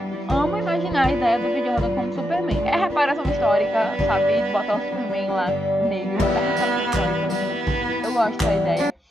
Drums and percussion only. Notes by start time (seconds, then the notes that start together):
0.30 kick
1.04 kick
1.78 kick
2.51 kick
3.25 kick
3.99 kick
6.20 kick, crash
6.57 tambourine
6.93 kick, clap
7.30 tambourine
7.67 kick
8.04 tambourine
8.40 kick, clap
8.77 tambourine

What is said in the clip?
amo imaginar a ideia do B. Jordan como Superman. É reparação histórica, sabe? Botar um Superman lá negro. É reparação histórica, assim. Eu gosto da ideia.